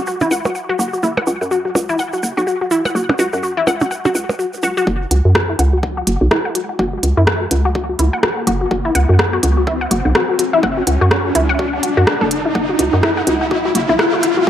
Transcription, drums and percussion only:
0.06 shaker soft
0.21 percussion blips medium
0.21 shaker soft
0.31 shaker medium
0.45 percussion blips medium
0.45 shaker soft
0.55 shaker soft
0.79 shaker medium
0.93 shaker soft
1.03 shaker medium
1.17 percussion blips medium
1.27 shaker medium
1.42 shaker soft
1.51 shaker soft
1.75 percussion blips medium
1.75 shaker medium
1.89 shaker soft
1.99 shaker soft
2.13 shaker soft
2.23 shaker medium
2.38 shaker soft
2.47 shaker soft
2.71 shaker medium
2.85 percussion blips soft
2.85 shaker soft
2.96 shaker medium
3.09 percussion blips medium
3.19 shaker medium
3.33 shaker soft
3.43 shaker soft
3.67 percussion blips medium
3.67 shaker medium
3.81 percussion blips medium
3.81 shaker soft
3.91 shaker soft
4.05 percussion blips medium
4.05 shaker soft
4.15 shaker medium
4.29 percussion blips medium
4.29 shaker soft
4.39 shaker soft
4.54 shaker soft
4.63 shaker medium
4.77 shaker soft
4.87 kick loud
5.11 closed hi-hat medium
5.35 kick loud
5.35 cross-stick medium
5.59 closed hi-hat medium
5.83 kick loud
6.07 closed hi-hat medium
6.31 kick loud
6.31 cross-stick medium
6.55 closed hi-hat medium
6.79 kick loud
7.03 closed hi-hat medium
7.27 kick loud
7.27 cross-stick medium
7.51 closed hi-hat medium
7.75 kick loud
7.99 closed hi-hat medium
8.23 kick loud
8.23 cross-stick medium
8.47 closed hi-hat medium
8.71 kick loud
8.95 closed hi-hat loud
9.19 kick loud
9.19 cross-stick medium
9.43 closed hi-hat loud
9.67 kick loud
9.91 closed hi-hat loud
10.15 kick loud
10.15 cross-stick medium
10.39 closed hi-hat medium
10.63 kick loud
10.87 closed hi-hat medium
11.11 kick loud
11.11 cross-stick medium
11.35 closed hi-hat loud
11.59 kick loud
11.83 closed hi-hat medium
12.07 kick loud
12.07 cross-stick medium
12.31 closed hi-hat medium
12.55 kick loud
12.79 closed hi-hat medium
13.03 kick loud
13.03 cross-stick medium
13.27 closed hi-hat medium
13.51 kick loud
13.75 closed hi-hat medium
13.99 kick loud
13.99 cross-stick medium
14.23 closed hi-hat medium

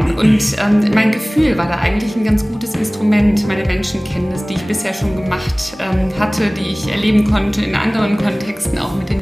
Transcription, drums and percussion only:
0.01 kick loud
0.01 closed hi-hat medium
0.01 high conga soft
0.47 closed hi-hat medium
0.47 high conga medium
0.72 closed hi-hat soft
0.72 high conga soft
0.93 snare loud
0.93 closed hi-hat medium
0.93 high conga soft
1.38 kick medium
1.38 closed hi-hat medium
1.38 high conga medium
1.63 closed hi-hat soft
1.63 high conga soft
1.83 kick loud
1.83 closed hi-hat medium
1.83 high conga soft
2.08 snare soft
2.08 closed hi-hat soft
2.28 kick loud
2.28 closed hi-hat medium
2.28 high conga medium
2.53 closed hi-hat medium
2.53 high conga soft
2.74 snare loud
2.74 closed hi-hat medium
2.74 high conga soft
3.19 kick medium
3.19 closed hi-hat medium
3.19 high conga medium
3.44 closed hi-hat soft
3.44 high conga soft
3.65 kick loud
3.65 closed hi-hat medium
3.65 high conga soft
4.10 closed hi-hat medium
4.10 high conga medium
4.35 closed hi-hat medium
4.35 high conga soft
4.56 snare loud
4.56 closed hi-hat medium
4.56 high conga soft
5.01 kick medium
5.01 closed hi-hat medium
5.01 high conga medium
5.26 closed hi-hat soft
5.26 high conga soft
5.47 kick loud
5.47 closed hi-hat medium
5.47 high conga soft
5.71 closed hi-hat soft
5.92 kick loud
5.92 closed hi-hat medium
5.92 high conga medium
6.17 closed hi-hat medium
6.17 high conga soft
6.38 snare loud
6.38 closed hi-hat medium
6.38 high conga soft
6.83 closed hi-hat medium
6.83 high conga medium
7.08 closed hi-hat soft
7.08 high conga soft
7.29 kick loud
7.29 closed hi-hat medium
7.29 high conga soft
7.53 closed hi-hat soft
7.74 closed hi-hat medium
7.74 high conga medium
7.99 closed hi-hat medium
7.99 high conga soft
8.20 snare loud
8.20 closed hi-hat medium
8.20 high conga soft
8.44 closed hi-hat soft
8.65 kick medium
8.65 closed hi-hat medium
8.65 high conga medium
8.90 closed hi-hat medium
8.90 high conga soft
9.11 kick loud
9.11 closed hi-hat medium
9.11 high conga soft

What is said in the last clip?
Und ähm, mein Gefühl war da eigentlich ein ganz gutes Instrument, meine Menschenkenntnis, die ich bisher schon gemacht ähm, hatte, die ich erleben konnte in anderen Kontexten, auch mit den